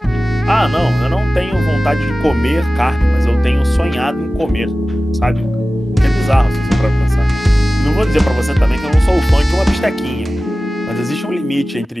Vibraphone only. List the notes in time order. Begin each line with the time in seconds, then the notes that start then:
0.01 F#3 B3 C#4
0.06 E4 G#4
1.50 F#3 A#3 C4
1.54 D#4 G#4
2.99 G#3 B3 C#4 D#4 B4
3.08 E4
3.73 G3 A#3 D4 F4 A4
4.45 F#3 A3 C#4
4.49 E4 G#4
5.23 D5
5.43 C#5
5.60 A4
5.80 G#4
5.94 F#3 B3 C#4
5.98 E4 G#4
7.42 F#3 A#3 C4
7.46 D#4 G#4
8.92 B3 C#4 E4 G#5
9.65 G3 A#3 D4 F4 A4
10.38 F#3 A3 C#4
10.42 E4 G#4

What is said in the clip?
Ah, não, eu não tenho vontade de comer carne, mas eu tenho sonhado em comer, sabe? O que é bizarro, se você parar pra pensar. Não vou dizer pra você também que eu não sou fã de uma bistequinha, mas existe um limite entre